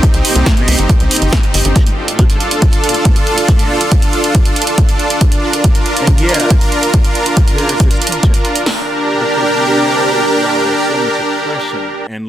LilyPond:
<<
  \new Staff \with { instrumentName = "Supersaw synth" } { \time 4/4 \key g \minor \tempo 4 = 139 << { <ees' g'>1 | <f' a'>1~ | <f' a'>1 | <f' bes'>1~ |
<f' bes'>1 | <d' g' bes'>1~ | <d' g' bes'>1 | } \\ { c'1 | d'1~ | d'1~ | d'1~ |
d'1 | r1 | r1 | } >> }
  \new Staff \with { instrumentName = "Analog synth bass" } { \clef bass \time 4/4 \key g \minor r16 c,16 r16 c,16 r8 c,16 g,,16 r16 c,16 r16 g,,16 r8 g,,16 g,,16 | r1 | r1 | r1 |
r1 | r1 | r1 | }
  \new DrumStaff \with { instrumentName = "Drums" } \drummode { \time 4/4 <hh bd>16 hh16 hho16 hh16 <hh bd sn>16 hh16 hho16 hh16 <hh bd>16 hh16 hho32 hh32 hh16 <hh bd sn>16 hh16 hho16 hh16 | <hh bd>16 hh8 hh16 <hh bd>16 hh16 hh16 hh16 <hh bd>16 hh16 hh32 hh32 hh16 <hh bd>16 hh16 hh16 hh16 | <hh bd>16 hh8 hh16 <hh bd>16 hh16 hh16 hh16 <hh bd>16 hh16 hh32 hh32 hh16 <hh bd>16 hh16 hh16 hh16 | <hh bd>16 hh8 hh16 <hh bd>16 hh16 hh16 hh16 <hh bd>16 hh16 hh32 hh32 hh16 <hh bd>16 hh16 hh16 hh16 |
<hh bd>16 hh16 hh16 hh16 <hh bd>16 hh16 hh16 hh16 <hh bd>16 hh16 hh32 hh32 hh16 <hh bd>16 hh16 hh16 hh16 | <hho sn>4 r4 r4 r4 | r4 r4 r4 r4 | }
>>